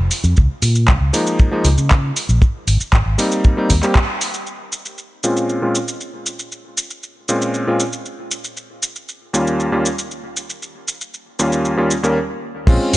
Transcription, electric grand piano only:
1.13 1.49 F3 medium
1.13 1.49 G#3 medium
1.13 1.49 A#3 medium
1.13 1.49 D#4 medium
1.51 1.65 F3 medium
1.51 1.66 G#3 medium
1.51 1.66 A#3 medium
1.51 1.66 D#4 loud
3.18 3.54 G3 medium
3.18 3.54 A#3 medium
3.18 3.54 C4 medium
3.18 3.54 D#4 medium
3.57 3.71 G3 medium
3.57 3.71 A#3 medium
3.57 3.71 C4 medium
3.57 3.71 D#4 medium
3.82 3.96 G3 medium
3.82 3.97 A#3 medium
3.82 3.97 C4 medium
3.82 3.97 G4 loud
5.24 5.59 A#2 medium
5.24 5.59 G#3 medium
5.24 5.59 C4 medium
5.24 5.60 C#4 medium
5.24 5.60 F4 medium
5.62 5.76 A#2 medium
5.62 5.76 G#3 medium
5.62 5.76 C4 medium
5.62 5.76 C#4 medium
5.62 5.76 F4 medium
7.29 7.64 A#2 medium
7.29 7.64 G#3 medium
7.29 7.65 C4 medium
7.29 7.65 C#4 medium
7.29 7.65 F4 medium
7.67 7.81 A#2 medium
7.67 7.81 G#3 medium
7.67 7.81 C4 medium
7.67 7.82 C#4 medium
7.67 7.82 F4 medium
9.33 9.69 D#2 medium
9.33 9.69 G3 medium
9.33 9.70 A#3 medium
9.33 9.70 C#4 medium
9.33 9.70 F4 medium
9.72 9.86 D#2 medium
9.72 9.86 G3 medium
9.72 9.86 A#3 medium
9.72 9.86 C#4 medium
9.72 9.86 F4 medium
11.39 11.75 D#2 medium
11.39 11.75 G3 medium
11.39 11.75 A#3 medium
11.39 11.75 C#4 medium
11.39 11.75 F4 medium
11.77 11.91 D#2 medium
11.77 11.91 G3 medium
11.77 11.92 A#3 medium
11.77 11.92 C#4 medium
11.77 11.92 F4 medium
12.03 12.16 D#2 medium
12.03 12.16 G3 medium
12.03 12.16 A#3 medium
12.03 12.16 C#4 medium
12.03 12.17 A#4 medium
12.67 12.97 G#3 loud
12.67 12.97 C4 medium
12.67 12.97 C#4 medium
12.67 12.97 F4 loud

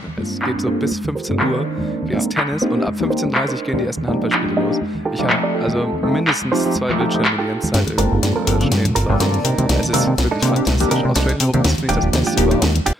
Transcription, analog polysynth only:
0.18 0.64 G2 medium
0.18 0.64 A#3 medium
0.18 0.64 C4 medium
0.18 0.64 D4 medium
0.18 0.65 F4 medium
0.18 0.65 A5 medium
0.66 0.77 G2 medium
0.66 0.77 A#3 medium
0.66 0.77 C4 medium
0.66 0.78 D4 medium
0.66 0.78 F4 medium
0.66 0.78 A4 loud
0.80 0.89 G2 medium
0.80 0.89 A#3 medium
0.80 0.89 C4 medium
0.80 0.89 D4 medium
0.80 0.89 F4 medium
0.80 0.89 A4 medium
1.29 1.37 G2 medium
1.29 1.38 A#3 medium
1.29 1.38 C4 medium
1.29 1.38 D4 medium
1.29 1.38 F4 medium
1.29 1.38 A4 loud
1.39 2.11 D#3 medium
1.39 2.10 A#3 medium
1.39 2.11 C4 medium
1.39 2.11 D5 medium
1.39 2.11 A5 medium
2.13 2.29 A#3 medium
2.13 2.30 C4 medium
2.13 2.30 D4 medium
2.13 2.30 D#4 medium
2.13 2.30 A4 loud
2.62 2.72 A#3 medium
2.62 2.73 C4 medium
2.62 2.73 D4 medium
2.62 2.73 D#4 medium
2.62 2.73 G4 loud
2.75 2.84 A#3 medium
2.75 2.84 C4 medium
2.75 2.84 D4 medium
2.75 2.84 D#4 medium
2.75 2.84 G4 loud
3.00 3.08 A#3 medium
3.00 3.08 C4 medium
3.00 3.09 D4 medium
3.00 3.09 D#4 medium
3.00 3.09 G4 loud
3.11 3.27 A#3 medium
3.11 3.27 C4 medium
3.11 3.27 D4 medium
3.11 3.27 D#4 medium
3.11 3.27 G4 medium
3.73 3.82 A#3 medium
3.73 3.82 C4 medium
3.73 3.82 D4 medium
3.73 3.82 D#4 medium
3.73 3.82 G4 medium
4.08 4.54 F3 medium
4.08 4.55 A#3 medium
4.08 4.55 D4 medium
4.08 4.55 D#4 medium
4.08 4.55 G4 medium
4.57 4.68 F3 medium
4.57 4.68 A#3 medium
4.57 4.68 D4 medium
4.57 4.68 D#4 medium
4.57 4.68 G4 loud
4.70 4.79 F3 medium
4.70 4.79 A#3 medium
4.70 4.79 D4 medium
4.70 4.79 D#4 medium
4.70 4.79 G4 medium
5.19 5.27 F3 medium
5.19 5.27 A#3 medium
5.19 5.28 D4 medium
5.19 5.28 D#4 medium
5.19 5.28 G4 loud
5.29 6.00 F3 medium
5.29 6.01 A3 medium
5.29 6.01 C4 medium
5.29 6.01 D#4 medium
5.29 6.01 A4 medium
6.03 6.19 F3 medium
6.03 6.20 A3 medium
6.03 6.20 C4 medium
6.03 6.20 D#4 medium
6.03 6.20 A4 loud
6.52 6.63 F3 medium
6.52 6.63 A3 medium
6.52 6.63 C4 medium
6.52 6.63 D#4 medium
6.52 6.63 G4 loud
6.65 6.74 F3 medium
6.65 6.74 A3 medium
6.65 6.74 C4 medium
6.65 6.74 D#4 medium
6.65 6.74 G4 loud
6.90 6.98 F3 medium
6.90 6.98 A3 medium
6.90 6.99 C4 medium
6.90 6.99 D#4 medium
6.90 6.99 G4 loud
7.00 7.12 F3 medium
7.00 7.12 A3 medium
7.00 7.12 C4 medium
7.00 7.13 D#4 medium
7.00 7.13 G4 medium
7.14 7.23 F3 medium
7.14 7.23 A3 medium
7.14 7.23 C4 medium
7.14 7.23 D#4 medium
7.14 7.23 G4 medium
7.98 8.44 F3 medium
7.98 8.45 A#3 medium
7.98 8.45 C4 medium
7.98 8.45 D4 medium
7.98 8.45 A5 medium
8.47 8.58 F3 medium
8.47 8.58 A#3 medium
8.47 8.58 C4 medium
8.47 8.58 D4 medium
8.47 8.58 A4 loud
8.60 8.69 F3 medium
8.60 8.69 A#3 medium
8.60 8.69 C4 medium
8.60 8.69 D4 medium
8.60 8.70 A4 medium
9.09 9.18 F3 medium
9.09 9.18 A#3 medium
9.09 9.18 C4 medium
9.09 9.18 D4 medium
9.09 9.18 A4 loud
9.20 9.91 D#3 medium
9.20 9.91 A#3 medium
9.20 9.91 C4 medium
9.20 9.91 D5 medium
9.20 9.91 A5 medium
9.93 10.10 D#3 medium
9.93 10.10 A#3 medium
9.93 10.10 C4 medium
9.93 10.10 D4 medium
9.93 10.10 A4 loud
10.42 10.53 D#3 medium
10.42 10.53 A#3 medium
10.42 10.53 C4 medium
10.42 10.53 D4 medium
10.42 10.53 G4 loud
10.56 10.64 D#3 medium
10.56 10.64 A#3 medium
10.56 10.65 C4 medium
10.56 10.65 D4 medium
10.56 10.65 G4 loud
10.80 10.89 D#3 medium
10.80 10.89 A#3 medium
10.80 10.89 C4 medium
10.80 10.89 D4 medium
10.80 10.89 G4 loud
10.91 11.07 D#3 medium
10.91 11.08 A#3 medium
10.91 11.08 C4 medium
10.91 11.08 D4 medium
10.91 11.08 G4 medium
11.53 11.62 D#3 medium
11.53 11.62 A#3 medium
11.53 11.62 C4 medium
11.53 11.62 D4 medium
11.53 11.62 G4 medium
11.88 12.35 D#3 medium
11.88 12.35 F3 medium
11.88 12.35 A#3 medium
11.88 12.35 D4 medium
11.88 12.35 G4 medium
12.37 12.48 F3 medium
12.37 12.48 A#3 medium
12.37 12.48 D4 medium
12.37 12.48 D#4 medium
12.37 12.48 G4 loud
12.50 12.59 F3 medium
12.50 12.59 A#3 medium
12.50 12.60 D4 medium
12.50 12.60 D#4 medium
12.50 12.60 G4 medium

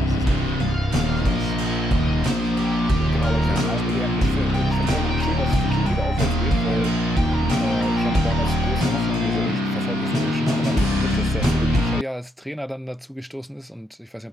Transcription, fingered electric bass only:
0.00 0.25 C1 medium
0.27 0.58 C1 medium
0.60 0.91 C1 medium
0.93 1.24 D#1 medium
1.25 1.88 A#1 medium
1.91 2.22 D#1 loud
2.24 2.86 A#1 loud
2.90 3.52 D#1 medium
3.56 4.17 A#1 medium
4.22 4.83 C1 loud
4.87 5.49 D#1 loud
5.53 5.83 C1 loud
5.87 6.17 C1 medium
6.19 6.49 D#1 medium
6.51 7.13 A#1 loud
7.17 7.47 D#1 loud
7.50 8.11 A#1 loud
8.15 8.76 D#1 loud
8.81 9.42 A#1 medium
10.77 11.07 C1 medium
11.10 11.40 C1 medium
11.41 11.72 D#1 medium
11.75 12.01 A#1 loud

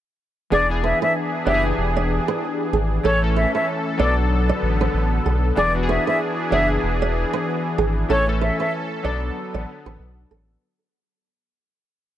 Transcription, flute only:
0.52 0.68 D5 loud
0.84 0.99 E5 medium
1.02 1.13 E5 medium
1.47 1.62 E5 medium
3.05 3.20 C#5 loud
3.36 3.52 E5 medium
3.55 3.66 E5 medium
3.99 4.15 D5 medium
5.57 5.73 D5 loud
5.89 6.04 E5 medium
6.07 6.18 E5 medium
6.52 6.67 E5 medium
8.10 8.25 C#5 loud
8.42 8.57 E5 medium
8.60 8.71 E5 medium
9.05 9.20 D5 medium

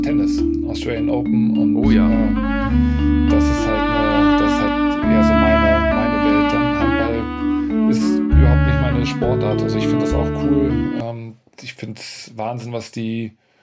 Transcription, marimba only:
0.10 0.29 D4 medium
0.38 0.78 E4 medium
0.97 1.17 D4 medium
1.26 1.46 A3 medium
1.55 1.75 D4 medium
1.84 2.04 A3 medium
2.13 2.52 C#4 medium
2.71 2.90 B3 medium
2.99 3.19 D4 medium
3.28 3.48 D4 medium
3.58 3.98 E4 medium
4.15 4.36 D4 medium
4.45 4.65 B3 medium
4.75 4.94 D4 medium
5.04 5.24 A3 medium
5.33 5.73 C#4 medium
5.92 6.12 B3 medium
6.21 6.42 D4 medium
6.51 6.71 D4 medium
6.80 7.21 E4 medium
7.41 7.61 D4 medium
7.70 7.91 A3 medium
8.02 8.22 D4 medium
8.31 8.73 D3 medium
8.92 9.12 C#4 medium
9.22 9.42 F#4 medium
9.51 9.72 E4 medium
9.81 10.22 D4 medium
10.41 10.61 D4 medium
10.71 10.91 E4 medium

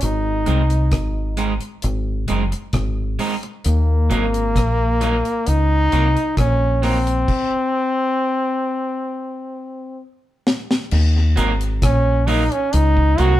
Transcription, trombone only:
0.02 1.38 D#4 medium
3.66 5.49 A#3 loud
5.48 6.38 D#4 loud
6.39 6.85 C#4 medium
6.84 10.01 C4 medium
11.84 12.30 C#4 medium
12.28 12.54 D#4 medium
12.53 12.76 C#4 medium
12.74 13.21 D#4 loud
13.20 13.39 F#4 loud

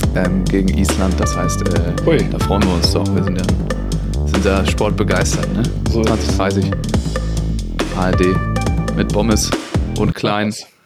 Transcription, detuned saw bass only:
0.03 0.69 G1 loud
0.68 0.88 D2 medium
0.89 1.24 D2 medium
1.22 1.53 G1 medium
1.54 2.42 G1 medium
2.41 2.85 D2 medium
2.84 3.28 G2 loud
3.27 3.47 D1 loud
3.49 4.15 G1 loud
4.13 4.33 D2 loud
4.35 4.69 D2 medium
4.68 4.98 G1 medium
5.00 5.87 G1 medium
5.86 6.30 D2 loud
6.29 6.74 G2 loud
6.72 6.92 D1 loud
6.94 7.60 A1 loud
7.59 7.79 E1 medium
7.80 8.15 E1 medium
8.13 8.44 A1 medium
8.45 9.33 A1 medium
9.31 9.51 E1 medium
9.74 10.12 E1 loud

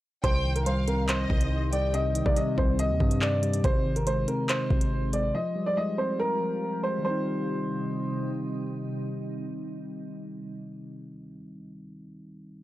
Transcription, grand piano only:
0.24 0.54 C5 loud
0.56 0.65 A#4 medium
0.66 0.85 C5 medium
0.88 1.07 A#4 medium
1.09 1.69 C5 medium
1.73 1.92 D5 medium
1.94 2.24 D#5 medium
2.26 2.35 D5 medium
2.37 2.56 D#5 medium
2.58 2.77 C5 medium
2.79 3.19 D#5 medium
3.22 3.62 D5 medium
3.64 3.94 C5 loud
3.96 4.06 A#4 medium
4.07 4.26 C5 loud
4.28 4.47 A#4 medium
4.49 5.09 C5 loud
5.13 5.32 D5 medium
5.35 5.64 D#5 medium
5.66 5.76 D5 medium
5.77 5.96 D#5 medium
5.98 6.17 C5 medium
6.20 6.80 A#4 medium
6.83 7.03 C5 medium
7.05 8.28 C5 medium

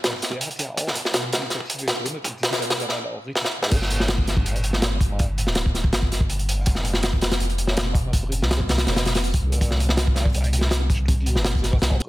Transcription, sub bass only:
3.72 4.44 G1 loud
4.46 5.49 G1 medium
5.47 5.91 D1 medium
5.93 6.65 G1 loud
6.67 7.39 F1 loud
7.40 8.43 F1 medium
8.42 8.86 C2 medium
8.87 9.42 F1 medium
9.43 9.59 C2 medium
9.61 10.33 C2 loud
10.35 11.38 C2 medium
11.36 11.80 G1 medium
11.82 12.02 C2 loud

